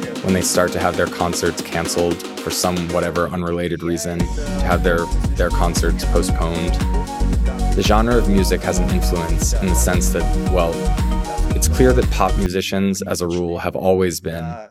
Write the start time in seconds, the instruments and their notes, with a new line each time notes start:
Already playing: supersaw synth G#2 D#3 C4 A#4, analog polysynth G#3 C4 A#4
0.02 clean electric guitar D#4 A#4 C5, kick, snare, closed hi-hat, tambourine, shaker
0.15 snare, closed hi-hat, shaker
0.28 analog polysynth G#3 C4 A#4, clean electric guitar D#4 A#4 C5, snare, open hi-hat, tambourine, shaker
0.41 clean electric guitar D#4 A#4 C5, snare, closed hi-hat, tambourine, shaker
0.54 analog polysynth G#3 C4 A#4, muted clean electric guitar stroke, kick, snare, closed hi-hat, tambourine, shaker
0.68 muted clean electric guitar stroke, snare, closed hi-hat, shaker
0.80 clean electric guitar D#4 A#4 C5, snare, open hi-hat, tambourine, shaker
0.94 muted clean electric guitar stroke, snare, closed hi-hat, shaker
1.06 analog polysynth G#3 C4 A#4, kick, snare, closed hi-hat, tambourine, shaker
1.20 muted clean electric guitar stroke, snare, closed hi-hat, tambourine, shaker
1.33 clean electric guitar D#4 A#4 C5, snare, open hi-hat, tambourine, shaker
1.46 muted clean electric guitar stroke, snare, closed hi-hat, tambourine, shaker
1.59 analog polysynth G#3 C4 A#4, kick, snare, closed hi-hat, tambourine, shaker
1.72 muted clean electric guitar stroke, snare, closed hi-hat, shaker
1.85 analog polysynth G#3 C4 F#4, clean electric guitar D#4 A#4 C5, snare, open hi-hat, tambourine, shaker
1.98 muted clean electric guitar stroke, snare, closed hi-hat, shaker
2.11 clean electric guitar D#4 A#4 C5, kick, snare, closed hi-hat, tambourine, shaker
2.24 snare, closed hi-hat, shaker
2.37 clean electric guitar D#4 A#4 C5, snare, open hi-hat, tambourine, shaker
2.50 clean electric guitar D#4 A#4 C5, snare, closed hi-hat, tambourine, shaker
2.63 muted clean electric guitar stroke, snare, closed hi-hat, tambourine, shaker
2.76 muted clean electric guitar stroke, snare, closed hi-hat, shaker
2.89 analog polysynth G#3 C4 A#4, clean electric guitar D#4 A#4 C5, open hi-hat, tambourine, shaker
3.02 muted clean electric guitar stroke, closed hi-hat, shaker
3.15 kick, snare
4.20 sub bass F#1, analog polysynth F#3 A#3 C#4 A#4, supersaw synth A#3 C#4 F#4, clean electric guitar C#4 F#4 A#4, flute A#5, kick, closed hi-hat, crash, tambourine, impact, shaker
4.33 muted clean electric guitar stroke, closed hi-hat, shaker
4.46 analog polysynth F#3 A#3 C#4 A#4, clean electric guitar C#4 F#4 A#4, open hi-hat, tambourine, shaker
4.59 sub bass G#1, clean electric guitar C#4 F#4 A#4, flute G#5, closed hi-hat, tambourine, shaker
4.72 flute F#5, muted clean electric guitar stroke, kick, clap, closed hi-hat, tambourine, shaker
4.85 sub bass F#1, clean electric guitar C#4 F#4 A#4, closed hi-hat, shaker
4.98 flute A#5, muted clean electric guitar stroke, open hi-hat, tambourine, shaker
5.11 sub bass F#1, muted clean electric guitar stroke, closed hi-hat, shaker
5.24 sub bass A#1, muted clean electric guitar stroke, kick, closed hi-hat, tambourine, shaker
5.37 muted clean electric guitar stroke, closed hi-hat, tambourine, shaker
5.50 sub bass F#1, flute A#5, open hi-hat, tambourine, shaker
5.63 muted clean electric guitar stroke, closed hi-hat, tambourine, shaker
5.76 sub bass F#1, analog polysynth F#3 A#3 C#4 A#4, kick, clap, closed hi-hat, tambourine, shaker
5.89 muted clean electric guitar stroke, closed hi-hat, shaker
6.02 sub bass G1, clean electric guitar C#4 F#4 A#4, flute F#5, open hi-hat, tambourine, shaker
6.15 analog polysynth F#3 A#3 C#4 A#4, muted clean electric guitar stroke, closed hi-hat, tambourine, shaker
6.28 sub bass F#1, clean electric guitar C#4 F#4 A#4, flute F#5, kick, closed hi-hat, tambourine, shaker
6.42 muted clean electric guitar stroke, closed hi-hat, shaker
6.54 analog polysynth F#3 A#3 C#4 C#5, clean electric guitar C#4 F#4 A#4, open hi-hat, tambourine, shaker
6.67 sub bass G#1, clean electric guitar C#4 F#4 A#4, flute F#5, closed hi-hat, tambourine, shaker
6.81 analog polysynth F#3 A#3 C#4 A#4, flute A#5, muted clean electric guitar stroke, kick, clap, closed hi-hat, tambourine, shaker
6.94 sub bass F#1, clean electric guitar C#4 F#4 A#4, closed hi-hat, shaker
7.07 flute G#5, muted clean electric guitar stroke, open hi-hat, tambourine, shaker
7.20 sub bass F#1, analog polysynth F#3 A#3 C#4 A#4, muted clean electric guitar stroke, closed hi-hat, shaker
7.33 sub bass A#1, muted clean electric guitar stroke, kick, closed hi-hat, tambourine, shaker
7.46 clean electric guitar C#4 F#4 A#4, closed hi-hat, shaker
7.59 sub bass F#1, flute F#5, open hi-hat, tambourine, shaker
7.72 muted clean electric guitar stroke, closed hi-hat, shaker
7.85 sub bass F#1, muted clean electric guitar stroke, kick, clap, closed hi-hat, tambourine, shaker
7.98 muted clean electric guitar stroke, closed hi-hat, shaker
8.11 sub bass D#1, supersaw synth D#3 D#4 A#4, analog polysynth F#3 A#3 D#4 A#4, clean electric guitar F#4 A#4 D#5, open hi-hat, tambourine, shaker
8.24 muted clean electric guitar stroke, closed hi-hat, tambourine, shaker
8.37 clean electric guitar F#4 A#4 D#5, flute A#5, kick, closed hi-hat, tambourine, shaker
8.50 muted clean electric guitar stroke, closed hi-hat, shaker
8.63 analog polysynth F#3 A#3 D#4 A#4, clean electric guitar F#4 A#4 D#5, open hi-hat, tambourine, shaker
8.76 sub bass F#1, clean electric guitar F#4 A#4 D#5, flute G#5, closed hi-hat, shaker
8.89 flute F#5, kick, clap, closed hi-hat, tambourine, shaker
9.02 sub bass G#1, clean electric guitar F#4 A#4 D#5, closed hi-hat, shaker
9.16 flute A#5, muted clean electric guitar stroke, open hi-hat, tambourine, shaker
9.29 sub bass F#1, muted clean electric guitar stroke, closed hi-hat, shaker
9.42 sub bass F#1, muted clean electric guitar stroke, kick, closed hi-hat, tambourine, shaker
9.55 muted clean electric guitar stroke, closed hi-hat, tambourine, shaker
9.68 sub bass A#1, flute A#5, open hi-hat, tambourine, shaker
9.81 muted clean electric guitar stroke, closed hi-hat, shaker
9.94 sub bass F#1, analog polysynth F#3 A#3 D#4 A#4, kick, clap, closed hi-hat, tambourine, shaker
10.07 muted clean electric guitar stroke, closed hi-hat, shaker
10.20 sub bass E1, clean electric guitar F#4 A#4 D#5, flute F#5, open hi-hat, tambourine, shaker
10.33 analog polysynth F#3 A#3 D#4 A#4, muted clean electric guitar stroke, closed hi-hat, tambourine, shaker
10.46 sub bass D#1, clean electric guitar F#4 A#4 D#5, flute F#5, kick, closed hi-hat, tambourine, shaker
10.59 muted clean electric guitar stroke, closed hi-hat, shaker
10.72 analog polysynth F#3 A#3 D#4 A#4, clean electric guitar F#4 A#4 D#5, open hi-hat, tambourine, shaker
10.85 sub bass F#1, clean electric guitar F#4 A#4 D#5, flute F#5, closed hi-hat, tambourine, shaker
10.98 analog polysynth F#3 A#3 D#4 A#4, flute A#5, muted clean electric guitar stroke, kick, clap, closed hi-hat, tambourine, shaker
11.11 sub bass D#1, clean electric guitar F#4 A#4 D#5, closed hi-hat, shaker
11.24 flute G#5, muted clean electric guitar stroke, open hi-hat, tambourine, shaker
11.38 sub bass D#1, analog polysynth F#3 A#3 D#4 A#4, muted clean electric guitar stroke, closed hi-hat, shaker
11.50 clean electric guitar F#4 A#4 D#5, kick, closed hi-hat, tambourine, shaker
11.63 sub bass D#2, muted clean electric guitar stroke, closed hi-hat, tambourine, shaker
11.76 sub bass A#1, flute F#5, muted clean electric guitar stroke, open hi-hat, tambourine, shaker
11.89 sub bass A#1, clean electric guitar F#4 A#4 D#5, closed hi-hat, tambourine, shaker
12.02 sub bass D#1, kick, clap, closed hi-hat, tambourine, shaker
12.16 muted clean electric guitar stroke, closed hi-hat, shaker
12.28 sub bass F#1, clean electric guitar F#4 A#4 D#5, open hi-hat, tambourine, shaker
12.42 sub bass D#1, muted clean electric guitar stroke, closed hi-hat, shaker